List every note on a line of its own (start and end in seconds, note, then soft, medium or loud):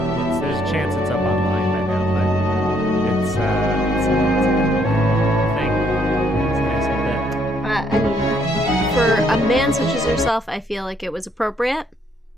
0.00 0.32 E1 soft
0.00 0.32 E2 soft
0.00 0.43 E2 soft
0.00 0.14 B2 soft
0.00 0.41 F#3 soft
0.00 0.38 G3 soft
0.00 0.17 B3 soft
0.00 0.40 B3 soft
0.00 0.43 B3 soft
0.00 0.41 E4 soft
0.00 0.40 G4 soft
0.00 0.43 G4 soft
0.00 0.43 B4 soft
0.00 0.40 E5 soft
0.00 1.15 A5 soft
0.15 0.43 B2 soft
0.15 0.42 E4 soft
0.40 1.06 F#1 soft
0.40 1.87 F#2 soft
0.40 1.06 F#2 medium
0.40 0.68 F#3 soft
0.40 0.63 A3 soft
0.40 1.72 A3 soft
0.40 1.72 D4 soft
0.40 1.15 D4 soft
0.40 0.63 F#4 soft
0.40 1.13 D5 soft
0.40 0.64 D5 soft
0.65 0.91 E3 soft
0.65 1.37 A3 soft
0.65 1.37 F#4 soft
0.65 2.12 A4 soft
0.65 1.38 D5 soft
0.90 1.14 F#3 soft
0.90 1.90 D4 soft
1.14 1.80 F#1 medium
1.14 1.80 F#2 medium
1.14 1.62 F#3 soft
1.14 1.87 F#3 soft
1.14 1.88 F#4 soft
1.14 1.87 D5 soft
1.14 1.87 A5 soft
1.38 1.87 A3 soft
1.38 2.86 F#4 soft
1.38 1.87 F#4 soft
1.38 1.88 D5 soft
1.63 2.61 F#3 soft
1.88 3.32 F#1 medium
1.88 3.32 F#2 medium
1.88 3.38 F#2 soft
1.88 3.19 F#3 medium
1.88 3.32 A3 medium
1.88 3.32 D#4 medium
1.88 4.80 F#4 medium
1.88 4.68 F#4 soft
1.88 3.32 D#5 medium
1.88 4.81 D#5 soft
1.88 3.10 A5 soft
2.13 3.38 A4 soft
2.38 3.84 D#4 soft
2.62 3.09 F#3 soft
2.87 4.33 F#4 soft
3.10 4.86 F#3 soft
3.34 4.82 G#1 medium
3.34 4.06 G#2 medium
3.34 4.82 G#2 medium
3.34 4.87 G#2 soft
3.34 4.87 D#3 medium
3.34 4.80 F#3 medium
3.34 4.80 C4 medium
3.34 4.87 C5 medium
3.34 4.82 G#5 medium
3.60 4.87 C5 soft
3.85 4.87 D#4 soft
4.09 4.59 D#3 soft
4.35 4.87 F#4 soft
4.60 4.87 D#3 soft
4.84 5.59 A1 medium
4.84 5.62 A2 medium
4.84 5.59 A2 medium
4.84 5.56 E3 medium
4.84 5.62 E3 medium
4.84 5.56 C#4 medium
4.84 5.57 C#4 medium
4.84 5.62 E4 medium
4.84 5.56 E4 medium
4.84 5.62 C#5 medium
4.84 5.57 C#5 medium
4.84 5.62 A5 medium
5.09 5.62 C#4 soft
5.35 5.62 E4 soft
5.35 5.62 C#5 soft
5.60 6.36 G#1 medium
5.60 6.39 G#2 medium
5.60 6.36 G#2 medium
5.60 7.16 D#3 medium
5.60 6.33 F#3 medium
5.60 6.33 C4 medium
5.60 6.33 D#4 soft
5.60 6.37 F#4 soft
5.60 6.34 F#4 soft
5.60 6.33 C5 soft
5.60 6.21 C5 medium
5.60 7.66 G#5 medium
5.86 6.39 C4 soft
6.11 6.39 F#4 soft
6.11 6.39 D#5 soft
6.37 7.71 C#2 medium
6.37 7.71 C#3 medium
6.37 7.72 C#3 soft
6.37 7.62 E3 medium
6.37 7.62 C#4 medium
6.37 7.67 C#4 medium
6.37 7.67 E4 medium
6.37 7.64 E4 soft
6.37 7.67 C#5 soft
6.37 7.64 C#5 medium
6.64 7.85 E5 soft
6.89 7.76 C#4 soft
7.15 7.66 C#3 soft
7.15 7.64 G#3 soft
7.40 7.81 G#4 soft
7.66 10.29 G#3 soft
7.73 8.60 C#3 soft
7.77 8.62 C#4 soft
7.82 8.57 G#4 soft
7.87 8.67 E5 soft
7.91 7.97 C#2 medium
7.91 8.15 G#2 medium
7.91 7.97 G#3 medium
7.91 7.96 C#4 medium
7.91 8.63 E4 medium
7.91 8.00 G#4 medium
7.91 9.39 G#4 medium
8.04 8.10 C#2 soft
8.04 8.09 G#3 soft
8.04 8.09 C#4 soft
8.17 8.22 C#2 soft
8.17 8.41 C#3 medium
8.17 8.22 G#3 soft
8.17 8.41 C#5 medium
8.29 8.34 C#2 medium
8.29 8.35 G#3 medium
8.29 8.35 C#4 medium
8.41 8.50 E3 medium
8.41 8.66 E5 medium
8.49 9.35 C3 soft
8.53 8.60 C#2 soft
8.53 8.60 G#3 soft
8.53 9.37 D#4 soft
8.58 9.32 G#4 soft
8.63 9.42 D#5 soft
8.63 8.92 F#5 medium
8.67 8.73 C2 medium
8.67 8.92 F#3 medium
8.67 8.72 G#3 medium
8.67 8.72 D#4 medium
8.67 9.43 D#4 soft
8.80 8.85 C2 soft
8.80 8.85 G#3 soft
8.80 8.85 D#4 soft
8.91 8.98 C2 soft
8.91 9.17 E3 medium
8.91 8.98 G#3 soft
8.91 8.98 C4 soft
8.91 9.16 E5 medium
9.05 9.10 C2 medium
9.05 9.10 G#3 medium
9.05 9.10 D#4 medium
9.16 9.23 C2 soft
9.16 9.42 D#3 medium
9.16 9.22 G#3 soft
9.16 9.22 D#4 soft
9.16 9.41 D#5 medium
9.24 10.29 C#3 soft
9.29 9.35 C2 soft
9.29 9.35 G#3 soft
9.29 9.34 C4 medium
9.29 10.29 E4 soft
9.33 10.29 G#4 soft
9.38 9.47 G#3 medium
9.38 10.29 C#5 soft
9.38 9.79 C#5 medium
9.42 9.47 C#2 medium
9.42 9.80 C#3 medium
9.42 9.47 C#4 medium
9.42 10.29 E4 medium
9.42 10.29 C#5 medium
9.54 9.60 C#2 soft
9.54 9.59 G#3 soft
9.54 9.59 C#4 soft
9.67 9.73 C#2 soft
9.67 9.73 G#3 soft
9.79 9.85 C#2 medium
9.79 9.92 E3 medium
9.79 9.85 G#3 medium
9.79 9.85 C#4 medium
9.79 9.92 E5 medium
9.92 10.17 D#3 medium
9.92 10.17 D#5 medium
10.04 10.11 C#2 soft
10.04 10.10 G#3 soft
10.17 10.22 C#2 medium
10.17 10.29 C#3 medium
10.17 10.22 G#3 medium
10.17 10.22 C#4 medium
10.17 10.29 C#5 medium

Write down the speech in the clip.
It's there's a chance it's up online by now, but it's uh it's a it's a good little thing. It's a nice little bit. Uh, I mean, for a man such as yourself, I feel like it was appropriate.